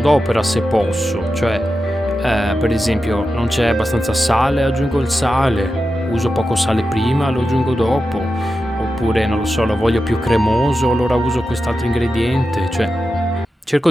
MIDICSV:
0, 0, Header, 1, 4, 480
1, 0, Start_track
1, 0, Key_signature, -1, "major"
1, 0, Tempo, 821918
1, 1430, Time_signature, 4, 2, 24, 8
1, 7855, End_track
2, 0, Start_track
2, 0, Title_t, "Soft synth lead"
2, 0, Program_c, 0, 80
2, 0, Note_on_c, 0, 74, 111
2, 239, Note_on_c, 0, 72, 93
2, 248, Note_off_c, 0, 74, 0
2, 474, Note_off_c, 0, 72, 0
2, 479, Note_on_c, 0, 72, 93
2, 718, Note_on_c, 0, 74, 93
2, 726, Note_off_c, 0, 72, 0
2, 1435, Note_on_c, 0, 75, 93
2, 1444, Note_off_c, 0, 74, 0
2, 1912, Note_off_c, 0, 75, 0
2, 2147, Note_on_c, 0, 72, 127
2, 2845, Note_off_c, 0, 72, 0
2, 3358, Note_on_c, 0, 76, 95
2, 3577, Note_off_c, 0, 76, 0
2, 3595, Note_on_c, 0, 79, 116
2, 4049, Note_off_c, 0, 79, 0
2, 4073, Note_on_c, 0, 81, 112
2, 4295, Note_off_c, 0, 81, 0
2, 4313, Note_on_c, 0, 81, 101
2, 4553, Note_on_c, 0, 79, 108
2, 4562, Note_off_c, 0, 81, 0
2, 5272, Note_off_c, 0, 79, 0
2, 5280, Note_on_c, 0, 79, 95
2, 5731, Note_off_c, 0, 79, 0
2, 5995, Note_on_c, 0, 82, 127
2, 6689, Note_off_c, 0, 82, 0
2, 7204, Note_on_c, 0, 81, 111
2, 7445, Note_on_c, 0, 77, 120
2, 7453, Note_off_c, 0, 81, 0
2, 7855, Note_off_c, 0, 77, 0
2, 7855, End_track
3, 0, Start_track
3, 0, Title_t, "Clean electric guitar"
3, 0, Program_c, 1, 27
3, 0, Note_on_c, 1, 52, 84
3, 0, Note_on_c, 1, 57, 75
3, 0, Note_on_c, 1, 60, 58
3, 112, Note_on_c, 1, 67, 64
3, 225, Note_off_c, 1, 57, 0
3, 232, Note_on_c, 1, 57, 59
3, 348, Note_off_c, 1, 60, 0
3, 351, Note_on_c, 1, 60, 57
3, 460, Note_off_c, 1, 52, 0
3, 467, Note_on_c, 1, 52, 84
3, 586, Note_off_c, 1, 60, 0
3, 589, Note_on_c, 1, 60, 61
3, 702, Note_off_c, 1, 57, 0
3, 710, Note_on_c, 1, 57, 69
3, 828, Note_off_c, 1, 60, 0
3, 830, Note_on_c, 1, 60, 55
3, 943, Note_off_c, 1, 57, 0
3, 950, Note_on_c, 1, 57, 65
3, 1069, Note_off_c, 1, 67, 0
3, 1071, Note_on_c, 1, 67, 70
3, 1182, Note_off_c, 1, 57, 0
3, 1189, Note_on_c, 1, 57, 60
3, 1309, Note_off_c, 1, 60, 0
3, 1312, Note_on_c, 1, 60, 62
3, 1428, Note_off_c, 1, 52, 0
3, 1432, Note_on_c, 1, 51, 87
3, 1477, Note_off_c, 1, 57, 0
3, 1549, Note_off_c, 1, 60, 0
3, 1551, Note_on_c, 1, 60, 63
3, 1669, Note_on_c, 1, 58, 59
3, 1789, Note_off_c, 1, 60, 0
3, 1791, Note_on_c, 1, 60, 62
3, 1902, Note_off_c, 1, 58, 0
3, 1909, Note_on_c, 1, 58, 71
3, 2027, Note_off_c, 1, 67, 0
3, 2029, Note_on_c, 1, 67, 66
3, 2141, Note_off_c, 1, 58, 0
3, 2148, Note_on_c, 1, 58, 54
3, 2267, Note_off_c, 1, 60, 0
3, 2269, Note_on_c, 1, 60, 53
3, 2391, Note_off_c, 1, 51, 0
3, 2506, Note_off_c, 1, 60, 0
3, 2509, Note_on_c, 1, 60, 58
3, 2624, Note_off_c, 1, 58, 0
3, 2631, Note_on_c, 1, 58, 69
3, 2746, Note_off_c, 1, 60, 0
3, 2749, Note_on_c, 1, 60, 61
3, 2865, Note_off_c, 1, 58, 0
3, 2872, Note_on_c, 1, 58, 71
3, 2987, Note_off_c, 1, 67, 0
3, 2990, Note_on_c, 1, 67, 67
3, 3105, Note_off_c, 1, 58, 0
3, 3112, Note_on_c, 1, 58, 67
3, 3232, Note_off_c, 1, 60, 0
3, 3234, Note_on_c, 1, 60, 68
3, 3352, Note_on_c, 1, 52, 82
3, 3399, Note_off_c, 1, 58, 0
3, 3471, Note_off_c, 1, 60, 0
3, 3473, Note_on_c, 1, 60, 70
3, 3595, Note_on_c, 1, 57, 55
3, 3613, Note_off_c, 1, 67, 0
3, 3709, Note_off_c, 1, 60, 0
3, 3712, Note_on_c, 1, 60, 56
3, 3823, Note_off_c, 1, 57, 0
3, 3830, Note_on_c, 1, 57, 81
3, 3951, Note_on_c, 1, 67, 72
3, 4064, Note_off_c, 1, 57, 0
3, 4071, Note_on_c, 1, 57, 56
3, 4188, Note_off_c, 1, 60, 0
3, 4190, Note_on_c, 1, 60, 60
3, 4305, Note_off_c, 1, 52, 0
3, 4312, Note_on_c, 1, 52, 89
3, 4426, Note_off_c, 1, 60, 0
3, 4429, Note_on_c, 1, 60, 60
3, 4543, Note_off_c, 1, 57, 0
3, 4550, Note_on_c, 1, 57, 71
3, 4669, Note_off_c, 1, 60, 0
3, 4671, Note_on_c, 1, 60, 62
3, 4782, Note_off_c, 1, 57, 0
3, 4789, Note_on_c, 1, 57, 68
3, 4905, Note_off_c, 1, 67, 0
3, 4907, Note_on_c, 1, 67, 69
3, 5026, Note_off_c, 1, 57, 0
3, 5033, Note_on_c, 1, 57, 65
3, 5149, Note_off_c, 1, 60, 0
3, 5151, Note_on_c, 1, 60, 64
3, 5268, Note_off_c, 1, 52, 0
3, 5270, Note_on_c, 1, 51, 83
3, 5320, Note_off_c, 1, 57, 0
3, 5386, Note_off_c, 1, 60, 0
3, 5389, Note_on_c, 1, 60, 63
3, 5510, Note_on_c, 1, 58, 61
3, 5632, Note_off_c, 1, 60, 0
3, 5634, Note_on_c, 1, 60, 58
3, 5745, Note_off_c, 1, 58, 0
3, 5752, Note_on_c, 1, 58, 71
3, 5871, Note_off_c, 1, 67, 0
3, 5873, Note_on_c, 1, 67, 68
3, 5986, Note_off_c, 1, 58, 0
3, 5993, Note_on_c, 1, 58, 54
3, 6110, Note_off_c, 1, 60, 0
3, 6112, Note_on_c, 1, 60, 52
3, 6230, Note_off_c, 1, 51, 0
3, 6351, Note_off_c, 1, 60, 0
3, 6354, Note_on_c, 1, 60, 62
3, 6468, Note_off_c, 1, 58, 0
3, 6475, Note_on_c, 1, 58, 64
3, 6590, Note_off_c, 1, 60, 0
3, 6592, Note_on_c, 1, 60, 52
3, 6707, Note_off_c, 1, 58, 0
3, 6714, Note_on_c, 1, 58, 63
3, 6832, Note_off_c, 1, 67, 0
3, 6834, Note_on_c, 1, 67, 65
3, 6946, Note_off_c, 1, 58, 0
3, 6953, Note_on_c, 1, 58, 66
3, 7071, Note_off_c, 1, 60, 0
3, 7074, Note_on_c, 1, 60, 67
3, 7193, Note_on_c, 1, 52, 72
3, 7240, Note_off_c, 1, 58, 0
3, 7314, Note_off_c, 1, 60, 0
3, 7316, Note_on_c, 1, 60, 66
3, 7437, Note_on_c, 1, 57, 57
3, 7455, Note_off_c, 1, 67, 0
3, 7551, Note_off_c, 1, 60, 0
3, 7553, Note_on_c, 1, 60, 52
3, 7669, Note_off_c, 1, 57, 0
3, 7676, Note_on_c, 1, 57, 69
3, 7794, Note_on_c, 1, 67, 73
3, 7855, Note_off_c, 1, 52, 0
3, 7855, Note_off_c, 1, 57, 0
3, 7855, Note_off_c, 1, 60, 0
3, 7855, Note_off_c, 1, 67, 0
3, 7855, End_track
4, 0, Start_track
4, 0, Title_t, "Analog synth bass"
4, 0, Program_c, 2, 38
4, 0, Note_on_c, 2, 41, 104
4, 201, Note_off_c, 2, 41, 0
4, 226, Note_on_c, 2, 41, 99
4, 439, Note_off_c, 2, 41, 0
4, 467, Note_on_c, 2, 41, 93
4, 679, Note_off_c, 2, 41, 0
4, 708, Note_on_c, 2, 40, 88
4, 920, Note_off_c, 2, 40, 0
4, 946, Note_on_c, 2, 41, 99
4, 1184, Note_on_c, 2, 36, 94
4, 1193, Note_off_c, 2, 41, 0
4, 1398, Note_off_c, 2, 36, 0
4, 1425, Note_on_c, 2, 39, 97
4, 1638, Note_off_c, 2, 39, 0
4, 1665, Note_on_c, 2, 39, 95
4, 1878, Note_off_c, 2, 39, 0
4, 1903, Note_on_c, 2, 39, 101
4, 2117, Note_off_c, 2, 39, 0
4, 2143, Note_on_c, 2, 39, 100
4, 2357, Note_off_c, 2, 39, 0
4, 2385, Note_on_c, 2, 39, 114
4, 2598, Note_off_c, 2, 39, 0
4, 2623, Note_on_c, 2, 38, 89
4, 2837, Note_off_c, 2, 38, 0
4, 2868, Note_on_c, 2, 39, 107
4, 3080, Note_off_c, 2, 39, 0
4, 3106, Note_on_c, 2, 39, 89
4, 3319, Note_off_c, 2, 39, 0
4, 3346, Note_on_c, 2, 41, 106
4, 3559, Note_off_c, 2, 41, 0
4, 3585, Note_on_c, 2, 41, 93
4, 3798, Note_off_c, 2, 41, 0
4, 3826, Note_on_c, 2, 41, 117
4, 4039, Note_off_c, 2, 41, 0
4, 4066, Note_on_c, 2, 41, 97
4, 4279, Note_off_c, 2, 41, 0
4, 4306, Note_on_c, 2, 41, 112
4, 4519, Note_off_c, 2, 41, 0
4, 4546, Note_on_c, 2, 40, 88
4, 4759, Note_off_c, 2, 40, 0
4, 4788, Note_on_c, 2, 41, 94
4, 5029, Note_on_c, 2, 36, 88
4, 5038, Note_off_c, 2, 41, 0
4, 5241, Note_off_c, 2, 36, 0
4, 5268, Note_on_c, 2, 39, 102
4, 5480, Note_off_c, 2, 39, 0
4, 5508, Note_on_c, 2, 39, 94
4, 5720, Note_off_c, 2, 39, 0
4, 5746, Note_on_c, 2, 39, 95
4, 5959, Note_off_c, 2, 39, 0
4, 5989, Note_on_c, 2, 39, 103
4, 6200, Note_off_c, 2, 39, 0
4, 6227, Note_on_c, 2, 39, 103
4, 6439, Note_off_c, 2, 39, 0
4, 6468, Note_on_c, 2, 38, 73
4, 6680, Note_off_c, 2, 38, 0
4, 6707, Note_on_c, 2, 39, 99
4, 6919, Note_off_c, 2, 39, 0
4, 6948, Note_on_c, 2, 39, 92
4, 7160, Note_off_c, 2, 39, 0
4, 7189, Note_on_c, 2, 41, 115
4, 7401, Note_off_c, 2, 41, 0
4, 7433, Note_on_c, 2, 41, 81
4, 7643, Note_off_c, 2, 41, 0
4, 7671, Note_on_c, 2, 41, 116
4, 7855, Note_off_c, 2, 41, 0
4, 7855, End_track
0, 0, End_of_file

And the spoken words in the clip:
d'opera se posso, cioè eh, per esempio non c'è abbastanza sale, aggiungo il sale, uso poco sale prima, lo aggiungo dopo, oppure non lo so, lo voglio più cremoso, allora uso quest'altro ingrediente, cioè cerco